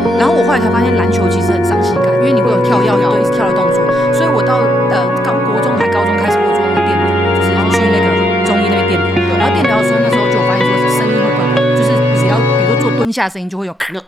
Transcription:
0.00 1.93 F#2 medium
0.00 0.75 F#3 medium
0.00 5.77 F#3 medium
0.00 1.93 G#3 medium
0.00 1.93 A#3 medium
0.00 0.54 C#4 medium
0.00 0.21 D4 medium
0.00 0.83 F4 medium
0.00 1.93 F4 medium
0.00 1.93 F#4 medium
0.00 1.69 A#4 medium
0.00 1.93 A#4 medium
0.00 1.93 F5 medium
0.05 1.95 A#4 medium
0.05 1.45 A#4 loud
0.77 1.47 F#3 medium
1.24 3.77 F4 medium
1.48 2.02 F#3 medium
1.48 1.71 F4 medium
1.72 1.95 G#4 medium
1.72 2.51 A#4 medium
1.96 5.77 B2 medium
1.96 5.77 D3 medium
1.96 5.77 B3 medium
1.96 5.77 D4 medium
1.96 5.77 B4 medium
1.96 2.42 C#5 loud
1.96 3.16 C#5 medium
1.96 5.77 C#5 medium
2.45 5.55 B3 medium
2.45 2.90 B4 medium
2.93 4.67 D4 medium
2.93 3.85 B4 medium
3.16 5.07 C#5 medium
3.40 5.45 B4 medium
3.89 5.29 C#5 medium
4.61 5.32 C#4 medium
5.09 7.89 D4 medium
5.33 8.22 C#4 medium
5.57 7.42 D5 medium
5.80 9.61 F#2 medium
5.80 9.61 F#3 medium
5.80 9.61 G#3 medium
5.80 9.61 F4 medium
5.80 9.61 F#4 medium
5.80 9.61 A#4 medium
5.80 6.26 A#4 loud
5.80 7.25 A#4 loud
5.80 9.61 A#4 medium
5.80 9.61 F5 medium
6.28 7.00 F#3 medium
6.28 6.73 G#4 medium
6.77 8.50 F4 medium
6.77 7.69 G#4 medium
7.01 8.43 F#3 medium
7.25 9.37 A#4 medium
7.74 9.13 A#4 loud
8.44 9.15 F#3 medium
8.92 11.45 F4 medium
9.16 9.70 F#3 medium
9.16 9.39 F4 medium
9.40 9.63 G#4 medium
9.40 10.19 A#4 medium
9.64 13.05 B2 medium
9.64 13.05 D3 medium
9.64 13.05 B3 medium
9.64 13.05 D4 medium
9.64 13.05 F#4 medium
9.64 10.10 C#5 loud
9.64 10.84 C#5 medium
9.64 13.05 C#5 medium
9.64 11.55 C#5 medium
10.13 13.05 B3 medium
10.13 10.58 B4 medium
10.61 12.35 D4 medium
10.61 11.53 B4 medium
10.84 12.76 C#5 medium
11.09 13.05 B4 medium
11.57 12.97 C#5 medium
11.57 13.05 C#5 medium
12.29 13.00 C#4 medium
12.77 13.05 D4 medium
13.01 13.05 C#4 medium

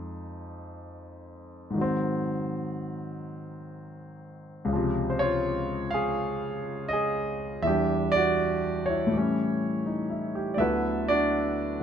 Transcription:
0.00 1.76 F2 soft
0.00 1.76 F3 soft
0.00 1.76 G#3 soft
0.00 1.76 D#4 soft
1.70 4.68 G#2 medium
1.70 4.69 D#3 soft
1.78 4.71 F#3 soft
1.78 4.73 C4 medium
4.65 7.62 C#2 medium
4.65 7.64 C#3 soft
4.72 7.67 C3 medium
4.72 7.66 F3 medium
5.10 5.19 C5 medium
5.19 5.90 F4 medium
5.19 5.89 C#5 medium
5.91 6.88 G#4 medium
5.91 6.86 F5 medium
6.88 7.66 D#5 medium
6.93 7.62 G#4 medium
7.62 9.11 E2 soft
7.62 9.08 E3 soft
7.62 9.12 G3 soft
7.62 8.09 E5 medium
7.67 9.13 D4 soft
7.67 8.12 G4 medium
8.12 8.89 D5 loud
8.16 8.85 F#4 medium
8.86 10.08 E4 medium
8.86 10.30 C#5 medium
9.07 10.57 A2 soft
9.07 10.58 E3 soft
9.13 10.60 G3 soft
9.18 10.62 C#4 medium
9.86 10.31 D#4 soft
10.10 10.48 E4 soft
10.35 10.73 G4 medium
10.54 11.82 D2 soft
10.54 10.59 D5 medium
10.54 11.04 E5 medium
10.59 11.78 D3 soft
10.59 11.82 F#3 soft
10.59 11.82 B3 medium
10.59 11.05 E4 medium
10.59 11.05 A4 medium
10.59 11.05 B4 medium
11.08 11.79 D4 medium
11.08 11.79 F#4 medium
11.08 11.78 D5 medium

